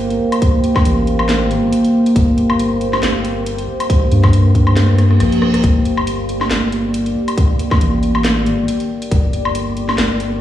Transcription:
Already playing: G1 A#3 G4 C5
0.10 closed hi-hat
0.32 closed hi-hat, low woodblock
0.42 kick, closed hi-hat
0.64 closed hi-hat
0.76 kick, snare, low woodblock
0.85 A1, closed hi-hat
1.07 closed hi-hat
1.19 low woodblock
1.29 snare, clap, closed hi-hat
1.46 G#1
1.51 closed hi-hat
1.73 closed hi-hat
1.85 closed hi-hat
2.06 closed hi-hat
2.16 G1, kick, closed hi-hat
2.38 closed hi-hat
2.50 low woodblock
2.59 closed hi-hat
2.81 closed hi-hat
2.93 snare, low woodblock
3.03 G1, snare, clap, closed hi-hat
3.25 closed hi-hat
3.46 closed hi-hat
3.58 closed hi-hat
3.80 closed hi-hat, low woodblock
3.90 kick, closed hi-hat
4.12 G2, closed hi-hat
4.24 kick, snare, low woodblock
4.33 closed hi-hat
4.55 G2, kick, closed hi-hat
4.67 low woodblock
4.77 cross-stick, snare, closed hi-hat, reverse cymbal
4.89 cross-stick
4.98 cross-stick, closed hi-hat
5.11 cross-stick
5.20 A#1, cross-stick, closed hi-hat
5.32 closed hi-hat
5.42 cross-stick
5.54 cross-stick, closed hi-hat
5.64 G1 D5, kick, closed hi-hat
5.85 closed hi-hat
5.97 low woodblock
6.07 closed hi-hat
6.29 closed hi-hat
6.41 snare, low woodblock
6.51 G1, snare, clap, closed hi-hat
6.72 closed hi-hat
6.94 closed hi-hat
7.06 closed hi-hat
7.28 closed hi-hat, low woodblock
7.38 kick, closed hi-hat
7.59 closed hi-hat
7.71 kick, snare, low woodblock
7.81 A1, closed hi-hat
8.03 closed hi-hat
8.15 low woodblock
8.25 snare, clap, closed hi-hat
8.41 G#1
8.46 closed hi-hat
8.68 closed hi-hat
8.80 closed hi-hat
9.02 closed hi-hat
9.11 G1, kick, closed hi-hat
9.33 closed hi-hat
9.45 low woodblock
9.55 closed hi-hat
9.77 closed hi-hat
9.89 snare, low woodblock
9.98 G1, snare, clap, closed hi-hat
10.20 closed hi-hat

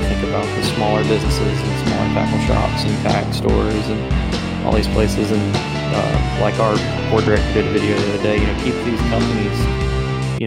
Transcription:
Already playing: G1 G2
0.02 D5, kick, open hi-hat
0.26 A4
0.43 F#4, open hi-hat
0.63 D2 D3, snare, open hi-hat
0.68 B4
0.88 F#4
1.03 snare, open hi-hat
1.09 E4
1.24 C2 C3, kick, open hi-hat
1.29 A4
1.50 E4
1.64 open hi-hat
1.70 D4
1.86 D1 D2, snare, open hi-hat
2.26 open hi-hat
2.47 D1 D2, kick, open hi-hat
2.88 open hi-hat
3.08 D1 D2, snare, open hi-hat
3.49 C2 C3, kick, open hi-hat
3.70 open hi-hat
4.10 F1 F2, kick, open hi-hat
4.32 snare, open hi-hat
4.71 G1 G2, kick, open hi-hat
4.93 kick, open hi-hat
5.33 open hi-hat
5.53 D2 D3 A5, snare, open hi-hat
5.74 E5, snare
5.93 D5, snare, open hi-hat
6.14 C2 C3 F#5, kick, open hi-hat
6.36 D5
6.54 B4, open hi-hat
6.75 D1 D2 E5, snare, open hi-hat
6.97 B4
7.16 A4, snare
7.26 floor tom
7.36 G1 G2 D5, kick, open hi-hat, splash
7.59 A4
7.77 F4, open hi-hat
7.97 G1 G2 B4, snare, open hi-hat
8.20 F4
8.38 F1 F2 E4, kick, open hi-hat
8.59 A4, open hi-hat
8.81 E4
8.99 A#1 A#2 G4, kick, open hi-hat
9.20 snare, open hi-hat
9.60 C2 C3, kick, open hi-hat
9.81 kick, open hi-hat
10.22 open hi-hat

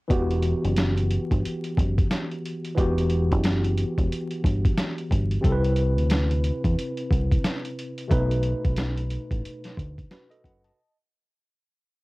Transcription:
0.08 E1 E3 B3 F#4, kick, closed hi-hat
0.13 G4
0.31 closed hi-hat
0.43 closed hi-hat
0.65 F#1, closed hi-hat
0.77 snare, closed hi-hat
0.97 closed hi-hat
1.11 closed hi-hat
1.31 G1, kick, closed hi-hat
1.45 closed hi-hat
1.64 closed hi-hat
1.77 F#1, kick, closed hi-hat
1.98 kick, closed hi-hat
2.11 snare, closed hi-hat
2.31 closed hi-hat
2.45 closed hi-hat
2.64 closed hi-hat
2.75 E1 E3 B3 F#4, kick, closed hi-hat
2.79 G4
2.98 closed hi-hat
3.09 closed hi-hat
3.31 F#1, kick, closed hi-hat
3.43 snare, closed hi-hat
3.64 closed hi-hat
3.77 closed hi-hat
3.98 E1, kick, closed hi-hat
4.12 closed hi-hat
4.31 closed hi-hat
4.44 G1, kick, closed hi-hat
4.65 kick, closed hi-hat
4.78 snare, closed hi-hat
4.98 closed hi-hat
5.11 G1, kick, closed hi-hat
5.31 closed hi-hat
5.41 C2 C3 C4 E4, kick, closed hi-hat
5.46 A4
5.52 B4
5.64 closed hi-hat
5.76 closed hi-hat
5.98 D2, closed hi-hat
6.10 snare, closed hi-hat
6.31 closed hi-hat
6.44 closed hi-hat
6.64 E2, kick, closed hi-hat
6.79 closed hi-hat
6.97 closed hi-hat
7.11 C2, kick, closed hi-hat
7.32 kick, closed hi-hat
7.44 snare, closed hi-hat
7.65 closed hi-hat
7.79 closed hi-hat
7.98 closed hi-hat
8.08 B1 B2 A3 D#4, kick, closed hi-hat
8.12 B4
8.31 closed hi-hat
8.43 closed hi-hat
8.65 B1, kick, closed hi-hat
8.77 snare, closed hi-hat
8.98 closed hi-hat
9.11 closed hi-hat
9.31 A1, kick, closed hi-hat
9.45 closed hi-hat
9.64 snare, closed hi-hat
9.77 D2, kick, closed hi-hat
9.98 kick, closed hi-hat
10.11 F#4 B4, snare, closed hi-hat
10.30 A4 D#5, closed hi-hat
10.44 F#1 B4 F#5, kick, closed hi-hat
10.64 D#5 A5, closed hi-hat

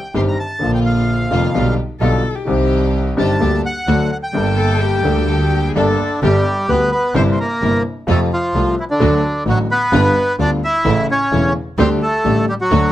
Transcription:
Already playing: G5
0.14 G1 G2 D#3 G3 C4 D#4 G4 C6
0.28 A#5
0.39 A5
0.59 A#1 A#2 D3 F3 A#3 D4 F4
0.75 G5
0.86 F5
1.31 F1 F2 D3 F3 A#3 D4 F4
1.54 B1 B2 D3 G3 B3 F4 G4
2.00 B1 B2 D3 G3 B3 F4 G4 A4
2.35 G4
2.45 C2 C3 D#3 G3 C4 D#4 G4
2.50 G4
3.17 G1 G2 D#3 G3 C4 D#4 G4 A5
3.40 D2 D3 G3 A#3 D4 G4
3.66 F#5
3.87 D2 D3 F#3 A3 D4 F#4 A4
4.12 F#5
4.23 G5
4.33 G1 G2 G3 A#3 D4 G4 A4
4.57 A4
4.81 G4
5.02 D2 D3 G3 A#3 D4 G4 A4
5.29 G4
5.69 G#4
5.75 G1 G2 D3 G3 A#3 D4 G4 A4
6.22 G1 G2 D3 G3 B3 D4 G4
6.68 D2 D3 G3 B3 D4 G4 B4
6.92 B3 B4
7.15 G1 G2 C3 G3 A#3 C4 E4 C5
7.32 C5
7.40 A#3 A#4
7.62 G1 G2 C3 G3 A#3 C4 E4
8.07 F2 C3 F3 A3 C4 F4 A4
8.33 F3 F4
8.54 C2 C3 F3 A3 C4 F4
8.80 E3 E4
8.90 D3 D4
9.00 D2 D3 F#3 A3 D4 F#4
9.45 A1 A2 D3 F#3 A3 D4 F#4
9.71 B3 B4
9.92 G1 G2 D3 G3 B3 F4
10.39 D2 D3 G3 B3 D4 F4 D5
10.64 E4 E5
10.85 A1 A2 C#3 E3 A3 C#4 E4
11.11 C#4 C#5
11.32 E1 E2 C#3 E3 A3 C#4 E4
11.78 D2 D3 G3 A3 C4 D4 G4 C5
12.03 A3 A4
12.24 A1 A2 D3 G3 A3 D4 G4
12.49 G3 G4
12.61 F#3 F#4
12.71 D2 D3 F#3 A3 D4 F#4

